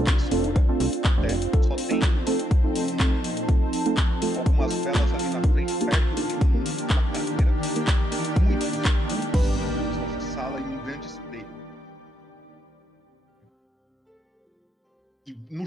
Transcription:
Already playing: analog synth bass C2, ambient pad C4 D4 F4
0.07 kick, clap, closed hi-hat
0.31 analog synth bass F1, synth stab A3 C4 D4 F4 A4, open hi-hat
0.44 closed hi-hat
0.56 kick, closed hi-hat
0.69 synth stab A3 C4 D4 F4 A4
0.80 analog synth bass C2, open hi-hat
0.93 closed hi-hat
1.04 kick, clap, closed hi-hat
1.17 analog synth bass F1, synth stab A3 C4 D4 F4 G4
1.29 open hi-hat
1.42 closed hi-hat
1.53 ambient pad F3 D#4 A4, synth stab A3 C4 D#4 F4 A4, kick, closed hi-hat
1.78 open hi-hat
1.91 synth stab A3 C4 D#4 F4 A4, closed hi-hat
2.02 kick, clap, closed hi-hat
2.27 synth stab A3 C4 D#4 F4 A4, open hi-hat
2.39 closed hi-hat
2.51 kick, closed hi-hat
2.64 synth stab A3 C4 D#4 F4 A4
2.75 open hi-hat
2.88 closed hi-hat
3.00 synth stab A3 C4 D#4 F4 A4, kick, clap, closed hi-hat
3.24 open hi-hat
3.37 closed hi-hat
3.49 synth stab A3 C4 D#4 F4 A4, ambient pad F4, kick, closed hi-hat
3.73 open hi-hat
3.86 synth stab A3 C4 D#4 F4 A4, closed hi-hat
3.97 kick, clap, closed hi-hat
4.22 synth stab A3 C4 D#4 F4 A4, open hi-hat
4.35 closed hi-hat
4.46 kick, closed hi-hat
4.59 synth stab A3 C4 D#4 F4 A4
4.71 open hi-hat
4.83 closed hi-hat
4.95 synth stab A3 C4 D#4 F4 A4, kick, clap, closed hi-hat
5.19 open hi-hat
5.32 closed hi-hat
5.44 ambient pad D#3 A#3 D4 G4, synth stab A#3 D4 D#4 G4 A#4, kick, closed hi-hat
5.68 open hi-hat
5.81 synth stab A#3 D4 D#4 G4 A#4, closed hi-hat
5.92 kick, clap, closed hi-hat
6.17 synth stab A#3 D4 D#4 G4 A#4, open hi-hat
6.30 closed hi-hat
6.41 kick, closed hi-hat
6.54 synth stab A#3 D4 D#4 G4 A#4
6.66 open hi-hat
6.78 closed hi-hat
6.90 synth stab A#3 D4 D#4 G4 A#4, kick, clap, closed hi-hat
7.15 open hi-hat
7.27 closed hi-hat
7.39 synth stab A#3 D4 D#4 G4 A#4, kick, closed hi-hat
7.63 open hi-hat
7.76 synth stab A#3 D4 D#4 G4 A#4, closed hi-hat
7.87 kick, clap, closed hi-hat
8.12 synth stab A#3 D4 D#4 G4 A#4, open hi-hat
8.25 closed hi-hat
8.36 kick, closed hi-hat
8.49 synth stab A#3 D4 D#4 G4 A#4
8.61 open hi-hat
8.73 closed hi-hat
8.85 synth stab A#3 D4 D#4 G4 A#4, kick, clap, closed hi-hat
9.10 open hi-hat
9.22 closed hi-hat
9.34 analog synth bass G1, synth stab G3 B3 D4 G4 B4, kick, crash, impact

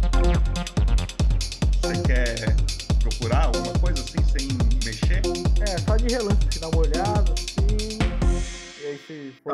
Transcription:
0.03 acid bass F3, closed hi-hat
0.13 detuned saw bass F1, acid bass F1, synth stab F3 C4 F4, open hi-hat
0.24 detuned saw bass G#1, acid bass F3, open hi-hat
0.35 acid bass F2, kick, closed hi-hat
0.45 detuned saw bass F1, closed hi-hat
0.56 acid bass F3, open hi-hat
0.67 closed hi-hat
0.77 acid bass G#2, kick, closed hi-hat
0.88 detuned saw bass G#1, acid bass A#2, closed hi-hat
0.98 acid bass F2, open hi-hat
1.09 closed hi-hat
1.19 kick, closed hi-hat, tambourine
1.30 closed hi-hat, mid tom
1.41 open hi-hat, tambourine
1.52 closed hi-hat, tambourine
1.62 kick, closed hi-hat, tambourine
1.73 closed hi-hat
1.83 synth stab F3 C4 F4, open hi-hat, tambourine
1.94 closed hi-hat, mid tom, tambourine
2.05 kick, closed hi-hat, tambourine
2.16 closed hi-hat
2.26 open hi-hat, tambourine
2.37 closed hi-hat, tambourine
2.47 kick, closed hi-hat, tambourine
2.58 closed hi-hat, mid tom
2.69 open hi-hat, tambourine
2.80 closed hi-hat, tambourine
2.90 kick, closed hi-hat, tambourine
3.01 closed hi-hat
3.11 open hi-hat, tambourine
3.22 closed hi-hat, mid tom, tambourine
3.32 kick, closed hi-hat, tambourine
3.43 closed hi-hat
3.54 synth stab F3 C4 F4, open hi-hat, tambourine
3.65 open hi-hat, tambourine
3.75 kick, closed hi-hat, tambourine
3.86 closed hi-hat, mid tom
3.96 open hi-hat, tambourine
4.07 closed hi-hat, tambourine
4.18 kick, closed hi-hat, tambourine
4.28 closed hi-hat
4.39 open hi-hat, tambourine
4.50 closed hi-hat, mid tom, tambourine
4.60 kick, closed hi-hat, tambourine
4.71 closed hi-hat
4.81 open hi-hat, tambourine
4.92 closed hi-hat, tambourine
5.03 kick, closed hi-hat, tambourine
5.14 closed hi-hat, mid tom
5.24 synth stab F3 C4 F4, open hi-hat, tambourine
5.35 closed hi-hat, tambourine
5.45 kick, closed hi-hat, tambourine
5.56 closed hi-hat
5.66 open hi-hat, tambourine
5.77 closed hi-hat, mid tom, tambourine
5.88 kick, closed hi-hat, tambourine
5.99 closed hi-hat
6.09 open hi-hat, tambourine
6.20 closed hi-hat, tambourine
6.30 kick, closed hi-hat, tambourine
6.41 closed hi-hat, mid tom
6.52 open hi-hat, tambourine
6.63 closed hi-hat, tambourine
6.73 kick, closed hi-hat, tambourine
6.84 closed hi-hat
6.94 synth stab F3 C4 F4, open hi-hat, tambourine
7.05 mid tom, open hi-hat, tambourine
7.15 kick, closed hi-hat, tambourine
7.26 closed hi-hat
7.37 open hi-hat, tambourine
7.48 closed hi-hat, tambourine
7.58 kick, closed hi-hat, tambourine
7.69 closed hi-hat, mid tom
7.79 open hi-hat, tambourine
7.90 closed hi-hat, tambourine
8.00 detuned saw bass F1, synth stab F3 C4 F4, kick, snare
8.22 detuned saw bass F1, synth stab F3 C4 F4, kick, crash

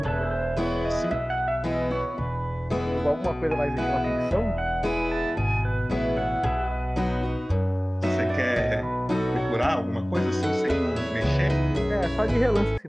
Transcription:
0.03 upright bass E1, steel-string acoustic guitar E2, pedal steel guitar A4 B4 C#5
0.08 pedal steel guitar E5
0.26 pedal steel guitar G#4
0.31 pedal steel guitar B4 C5
0.56 steel-string acoustic guitar E3 G#3 B3 E4, honky-tonk piano E4 G#4 B4, pedal steel guitar C#5
0.85 pedal steel guitar D#5
1.11 upright bass B1, steel-string acoustic guitar B2, pedal steel guitar E5
1.30 pedal steel guitar F#5
1.48 pedal steel guitar E5
1.63 steel-string acoustic guitar E3 G#3 B3 E4, honky-tonk piano E4 G#4 B4, pedal steel guitar D#5
1.91 steel-string acoustic guitar B3 E4, pedal steel guitar C#5
2.18 upright bass E1, steel-string acoustic guitar E2, pedal steel guitar B4
2.70 steel-string acoustic guitar E3 G#3 B3 E4, honky-tonk piano E4 G#4 B4
2.97 steel-string acoustic guitar B3 E4
3.24 upright bass B1, steel-string acoustic guitar B2
3.51 pedal steel guitar G#5
3.77 steel-string acoustic guitar E3 G#3 B3 E4, honky-tonk piano E4 G#4 B4, pedal steel guitar F#5
4.04 pedal steel guitar D#5
4.31 upright bass E1, steel-string acoustic guitar E2, pedal steel guitar E5
4.58 pedal steel guitar F#5
4.83 steel-string acoustic guitar E3 G#3 B3 E4, honky-tonk piano E4 G#4 B4, pedal steel guitar G#5
5.12 pedal steel guitar A5
5.37 upright bass G#1, steel-string acoustic guitar B2, pedal steel guitar G#5
5.65 pedal steel guitar B4
5.90 upright bass A1, steel-string acoustic guitar E3 G#3 B3 E4, honky-tonk piano E4 G#4 C#5, pedal steel guitar E5
6.16 steel-string acoustic guitar B3 E4, pedal steel guitar F#5
6.43 upright bass B1, steel-string acoustic guitar B2, pedal steel guitar G#4 B4 E5
6.66 pedal steel guitar F#4 D#5
6.96 steel-string acoustic guitar F#3 B3 D#4 F#4, honky-tonk piano D#4 F#4 B4
7.23 steel-string acoustic guitar D#4 F#4
7.49 upright bass F#2, steel-string acoustic guitar F#2
8.02 steel-string acoustic guitar F#3 B3 D#4 F#4, honky-tonk piano D#4 F#4 B4, pedal steel guitar E5
8.29 steel-string acoustic guitar D#4 F#4, pedal steel guitar D5
8.56 upright bass B1, steel-string acoustic guitar B2, pedal steel guitar D#5
8.83 pedal steel guitar B4
9.09 steel-string acoustic guitar F#3 B3 D#4 F#4, honky-tonk piano D#4 F#4 A4, pedal steel guitar A4
9.36 steel-string acoustic guitar D#4 F#4, pedal steel guitar C#5
9.62 upright bass F#2, steel-string acoustic guitar F#2, pedal steel guitar D#5
10.15 steel-string acoustic guitar F#3 B3 D#4 F#4, honky-tonk piano D#4 F#4 B4
10.42 steel-string acoustic guitar D#4 F#4 A4 F#5
10.68 steel-string acoustic guitar E2 G#4 E5, upright bass E2, pedal steel guitar F#4 B4 D#5
10.91 pedal steel guitar G#4 E5
10.96 steel-string acoustic guitar E4 C#5
11.21 upright bass C#2, steel-string acoustic guitar E3 G#3 B3 E4, honky-tonk piano E4 G#4 B4
11.50 steel-string acoustic guitar D#4 B4
11.75 upright bass B1, steel-string acoustic guitar F#2 G#4 E5
12.02 steel-string acoustic guitar E4 C#5
12.28 upright bass G#1, steel-string acoustic guitar G#2 E4 B4, honky-tonk piano E4 G#4 B4
12.55 steel-string acoustic guitar C#4 A4

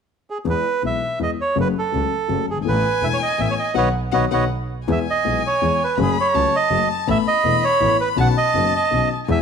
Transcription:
0.30 bandoneon G#4
0.45 grand piano E2 E3 G#3 B3 G#4, double bass E2
0.50 bandoneon B4
0.83 grand piano B1 B2 E3 G#3 B3 G#4, double bass B1, bandoneon E5
1.19 grand piano E2 E3 G#3 B3 G#4, double bass E2, bandoneon D#5
1.41 bandoneon C#5
1.56 double bass F#1, grand piano F#2 F#3 A3 C#4 G#4
1.61 bandoneon B4
1.79 bandoneon A4
1.92 grand piano C#2 C#3 F#3 A3 C#4 G#4, double bass C#2
2.28 double bass F#1, grand piano F#2 F#3 A3 C#4 G#4
2.49 grand piano F#1, double bass G1, bandoneon G#4
2.56 grand piano G1
2.61 grand piano G#1 E3
2.65 grand piano A1 A2 A3 B3 A4, double bass A1, bandoneon B4, violin G#5
3.01 grand piano E1 E2 E3 A3 B3 A4, double bass E1, bandoneon E5
3.13 bandoneon C#5
3.22 bandoneon D#5
3.38 grand piano A1 A2 E3 A3 B3 A4, double bass A1, bandoneon E5
3.51 bandoneon C#5
3.59 bandoneon D#5
3.74 double bass B1, grand piano D#3 F#3 B3, bandoneon B4 C#5 D#5, violin F#5
4.12 double bass B1, grand piano D#3 F#3 B3, bandoneon B4 C#5 D#5, violin F#5
4.31 double bass B1, grand piano D#3 F#3 B3, bandoneon B4 C#5 D#5, violin F#5
4.87 grand piano E2 E3 G#3 B3 G#4, double bass E2, violin G#5
4.92 bandoneon E5
5.10 bandoneon D#5
5.25 grand piano B1 B2 E3 G#3 B3 G#4, double bass B1
5.47 bandoneon C#5
5.62 grand piano E2 E3 G#3 B3 G#4, double bass E2
5.84 bandoneon B4
5.98 double bass F#1, grand piano F#2 F#3 A3 C#4 G#4, violin B5
6.02 bandoneon G#4
6.20 bandoneon C#5
6.34 grand piano C#2 C#3 F#3 A3 C#4 G#4, double bass C#2, violin A5
6.56 bandoneon D#5
6.71 double bass F#1, grand piano F#2 F#3 A3 C#4 G#4
7.07 grand piano A1 A2 E3 A3 B3 A4, double bass A1, bandoneon E5, violin B5
7.27 bandoneon D#5
7.44 grand piano E1 E2 E3 A3 B3 A4, double bass E1
7.64 bandoneon C#5
7.80 grand piano A1 A2 E3 A3 B3 A4, double bass A1
8.01 bandoneon B4
8.16 grand piano B1 B2 D#3 B3 C#4 F#4, double bass B1, violin A5
8.20 bandoneon F#5
8.37 bandoneon D#5
8.53 grand piano F#1 F#2 D#3 B3 C#4 F#4, double bass F#1
8.76 bandoneon D#5
8.91 grand piano B1 B2 D#3 B3 C#4 F#4, double bass B1
9.28 grand piano E2 E3 G#3 B3 G#4, double bass E2, bandoneon E5, violin G#5

